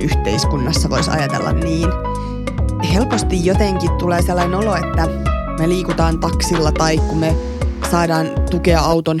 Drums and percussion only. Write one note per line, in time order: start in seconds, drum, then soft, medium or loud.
0.01 closed hi-hat medium
0.12 kick loud
0.12 closed hi-hat medium
0.44 kick loud
0.44 closed hi-hat medium
0.76 kick loud
0.76 cross-stick medium
0.76 closed hi-hat medium
0.97 clap loud
1.19 closed hi-hat medium
1.29 closed hi-hat medium
1.51 kick medium
1.62 closed hi-hat medium
1.83 kick loud
1.83 closed hi-hat medium
2.15 closed hi-hat medium
2.47 cross-stick loud
2.47 closed hi-hat medium
2.58 kick loud
2.69 closed hi-hat medium
2.90 kick medium
2.90 closed hi-hat medium
3.01 closed hi-hat medium
3.12 clap loud
3.22 kick medium
3.33 open hi-hat medium
3.44 closed hi-hat medium
3.54 kick loud
3.54 closed hi-hat medium
3.87 kick loud
3.87 closed hi-hat medium
4.19 kick loud
4.19 cross-stick medium
4.19 closed hi-hat medium
4.40 clap loud
4.61 closed hi-hat medium
4.72 closed hi-hat medium
4.94 kick medium
5.04 closed hi-hat medium
5.26 kick loud
5.26 closed hi-hat medium
5.58 closed hi-hat medium
5.90 cross-stick medium
5.90 clap medium
5.90 closed hi-hat medium
6.01 kick loud
6.11 closed hi-hat medium
6.33 kick medium
6.33 closed hi-hat medium
6.44 closed hi-hat medium
6.54 clap loud
6.65 kick medium
6.76 cross-stick loud
6.87 closed hi-hat medium
6.97 kick loud
6.97 closed hi-hat medium
7.29 kick medium
7.29 closed hi-hat medium
7.62 kick medium
7.62 cross-stick medium
7.62 closed hi-hat medium
7.83 clap loud
8.04 closed hi-hat medium
8.15 closed hi-hat medium
8.37 kick medium
8.47 closed hi-hat medium
8.69 kick loud
8.69 closed hi-hat medium